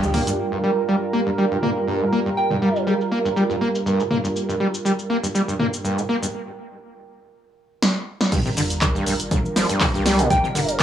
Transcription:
Already playing: G3 D4 F4 G4 A#4 G5
0.03 D2 A2, shaker
0.14 A#3, mid tom, open hi-hat
0.27 G2, closed hi-hat, shaker
0.39 G2 G3 F4 A#4, shaker
0.52 G2, shaker
0.64 G3
0.78 shaker
0.88 G3
1.02 shaker
1.13 A#3
1.27 G2, shaker
1.38 G3, shaker
1.51 G2, shaker
1.63 A#3, mid tom
1.77 shaker
1.88 G2, shaker
2.01 A2, shaker
2.12 A#3
2.26 G2, shaker
2.37 G5, shaker
2.51 G2, mid tom, shaker
2.62 G3
2.76 shaker
2.87 G3, shaker
3.01 shaker
3.12 A#3
3.25 G2, shaker
3.36 G3, shaker
3.50 G2, shaker
3.61 A#3
3.75 shaker
3.86 G2, shaker
3.99 A2, shaker
4.11 A#3, mid tom
4.24 G2, shaker
4.36 shaker
4.49 G2, shaker
4.60 G3
4.74 shaker
4.85 G3, shaker
4.99 shaker
5.10 A#3
5.23 G2, shaker
5.35 G3, shaker
5.48 G2, shaker
5.59 A#3, mid tom
5.74 shaker
5.84 G2, shaker
5.98 A2, shaker
6.09 A#3
6.22 G2, shaker
7.82 snare
8.21 snare
8.32 G1 G2 G3 D4 F4 A#4, kick, closed hi-hat, crash, sub drop, shaker
8.45 C3, shaker
8.57 G1 D3, open hi-hat, shaker
8.70 closed hi-hat, shaker
8.81 kick, clap, closed hi-hat, shaker
8.95 G2, shaker
9.06 A#1 G2, open hi-hat, shaker
9.20 G1, closed hi-hat, shaker
9.31 A2, kick, closed hi-hat, shaker
9.45 shaker
9.56 F1 F3, snare, open hi-hat, shaker
9.69 G2, closed hi-hat, shaker
9.80 C2 G3, kick, clap, open hi-hat, shaker
9.94 G2, shaker
10.06 G3, snare, open hi-hat, shaker
10.19 A#2, closed hi-hat, shaker
10.30 G1 G2 G5, kick, closed hi-hat, shaker
10.44 C3, shaker
10.55 G1 D3, mid tom, open hi-hat, shaker
10.69 closed hi-hat, shaker
10.80 clap

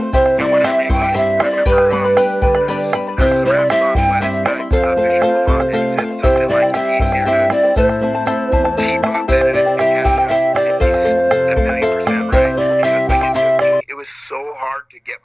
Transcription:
Already playing: C5
0.01 C5 F5
0.13 C3 E4 G4 C5 E5 C6, bombo rim, bombo low, shaker
0.26 bombo rim, shaker
0.38 G3 C4 E4 C5 D5 E5 C6, shaker
0.52 E4 E5 C6, bombo rim
0.63 G3 C4 E4 G4 C5 E5 C6, bombo rim, shaker
0.89 G2 E4 C5 E5 G5 C6, bombo low
1.01 E4 E5 C6, bombo rim
1.14 G3 C4 E4 G4 C5 E5 C6, bombo rim, shaker
1.39 G3 C4 E4 C5 D5 E5 C6, bombo rim
1.44 D5
1.53 E4 E5 C6
1.65 G2 G4 B4 D5 G5 B5, bombo low, shaker
1.78 bombo rim
1.91 G3 B3 D4 B4 D5 G5 B5, bombo rim, shaker
2.04 B4 D5 B5, shaker
2.17 G3 B3 D4 G4 B4 D5 G5 B5, bombo rim, shaker
2.30 shaker
2.42 D3 B4 D5 G5 B5, bombo low
2.54 B4 D5 B5, bombo rim
2.68 G3 B3 D4 G4 B4 D5 G5 B5, shaker
2.81 shaker
2.93 G3 B3 D4 B4 D5 G5 B5, bombo rim, shaker
3.07 B4 D5 B5, shaker
3.18 C3 E4 G4 C5 E5 C6, bombo rim, bombo low, shaker
3.32 bombo rim, shaker
3.44 G3 C4 E4 C5 D5 E5 C6, shaker
3.58 E4 E5 C6, bombo rim
3.70 G3 C4 E4 G4 C5 E5 C6, bombo rim, shaker
3.95 G2 E4 C5 E5 G5 C6, bombo low
4.09 E4 E5 C6
4.20 G3 C4 E4 G4 C5 E5 C6, bombo rim, shaker
4.46 G3 C4 E4 C5 D5 E5 C6, bombo rim
4.59 E4 E5 C6
4.71 F2 A4 C5 F5, bombo rim, bombo low, shaker
4.84 bombo rim
4.97 A3 C4 F4 A4 C5 F5, shaker
5.10 C5 F5, bombo rim
5.21 A3 C4 F4 A4 C5 F5, bombo rim, shaker
5.47 C3 A4 C5 F5, bombo low
5.59 C5 F5, bombo rim
5.72 A3 C4 F4 A4 C5 F5, bombo rim, shaker
5.97 A3 C4 F4 A4 C5 F5, bombo rim
6.10 C5 F5
6.23 C3 E4 G4 C5 E5 G5, bombo rim, bombo low, shaker
6.36 bombo rim, shaker
6.48 G3 C4 E4 C5 D5 E5 G5, shaker
6.62 E4 C5 G5, bombo rim
6.74 G3 C4 E4 G4 C5 E5 G5, bombo rim, shaker
6.99 G2 E4 C5 E5 G5, bombo low
7.12 E4 C5 G5, bombo rim
7.20 G5
7.25 G3 C4 E4 G4 C5 E5 G5
7.50 G3 C4 E4 C5 D5 E5 G5, bombo rim
7.63 E4 C5 G5
7.76 A2 E4 A4 C5 E5 A5, bombo rim, bombo low, shaker
7.89 bombo rim, shaker
8.01 A3 C4 E4 C5 E5 A5, bombo rim, shaker
8.15 E4 C5 A5
8.26 A3 C4 E4 A4 C5 E5 A5, bombo rim, shaker
8.40 shaker
8.52 E2 E4 C5 E5 A5, bombo low, shaker
8.64 E4 C5 A5, bombo rim
8.77 A3 C4 E4 A4 C5 E5 A5, bombo rim, shaker
8.91 bombo rim
9.02 A3 C4 E4 C5 E5 A5, bombo rim
9.15 E4 C5 A5, shaker
9.28 C3 E4 G4 C5 E5 G5, bombo rim, bombo low, shaker
9.41 bombo rim, shaker
9.53 E4 G4 C5 D5 E5 G5, shaker
9.66 E4 C5 G5, bombo rim
9.78 G3 E4 G4 C5 E5 G5, bombo rim, shaker
10.03 E4 G4 C5 E5 G5, bombo low
10.17 E4 C5 G5, bombo rim
10.28 E4 G4 C5 E5 G5, bombo rim, shaker
10.55 E4 G4 C5 D5 E5 G5, bombo rim
10.68 E4 C5 G5
10.80 F2 A4 C5 F5, bombo rim, bombo low, shaker
10.94 bombo rim, shaker
11.04 A3 A4 C5 F5
11.18 C5 F5, bombo rim
11.31 C3 A4 C5 F5, bombo rim, shaker
11.56 A3 A4 C5 F5, bombo low
11.69 C5 F5, bombo rim
11.81 F3 A4 C5 E5 F5, bombo rim, shaker
12.07 A3 A4 C5 D5 F5, bombo rim
12.19 C5 F5
12.32 C3 E4 G4 C5 E5 C6, bombo rim, bombo low, shaker
12.45 bombo rim, shaker
12.57 E4 G4 C5 D5 E5 C6, shaker
12.70 E4 E5 C6, bombo rim
12.83 G3 E4 G4 C5 E5 C6, bombo rim, shaker
13.08 E4 G4 C5 E5 G5 C6, bombo low
13.21 E4 E5 C6, bombo rim
13.34 E4 G4 C5 E5 C6, bombo rim, shaker
13.59 E4 G4 C5 D5 E5 C6, bombo rim
13.73 E4 E5 C6

